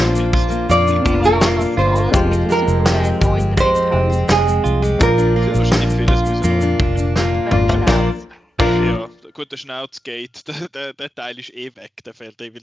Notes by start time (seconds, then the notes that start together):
Already playing: A#1 A#2 F3 A#3 D4 F4 C5 D5
0.15 A#3, shaker
0.33 F4, kick
0.50 A#3, shaker
0.69 F2 A#2 A#3 F4 D5, shaker
0.88 D4, shaker
1.04 F1 A#3 D4 F4 D5, kick, shaker
1.22 D4 A#4, shaker
1.41 A#3 F4, snare, shaker
1.59 A#3, shaker
1.77 G1 F4 C5
1.96 A#3, shaker
2.12 F1 F2 F3 G#3 F4 G4 G5, kick, shaker
2.16 C5
2.31 C4, shaker
2.49 G#3 G4 A#4, shaker
2.67 F1 C4, shaker
2.85 C4 G4, snare, shaker
3.03 G#3, shaker
3.21 G1 G4, kick, shaker
3.38 G#3, shaker
3.57 F2 G#3 G4 C5, kick, shaker
3.75 C4, shaker
3.92 F1 C4 G4
4.10 C4, shaker
4.28 F1 G#3 G#4, snare, shaker
4.46 G#3, shaker
4.64 C2 F4, shaker
4.82 G#3 G4, shaker
4.99 A#1 A#2 F3 A#3 D4 F4, kick, shaker
5.03 A#4 D5
5.18 D4, shaker
5.36 A#3 F4
5.54 A#1 D4, shaker
5.72 D4 F4, snare, shaker
5.90 A#3, shaker
6.08 F4, kick
6.25 A#3, shaker
6.43 F2 A#2 A#3 F4, shaker
6.61 D4, shaker
6.79 F1 D4 F4, kick
6.98 D4, shaker
7.16 A#3 F4, snare
7.34 A#3
7.51 G#1 A#3 D4 F4 D5, mid tom
7.69 A#3, floor tom
7.87 A#1 A#2 F3 A#3 D4 F4 A#4 D5, kick, snare
8.59 A#1 A#2 F3 A#3 D4 F4 A#4 D5, kick, crash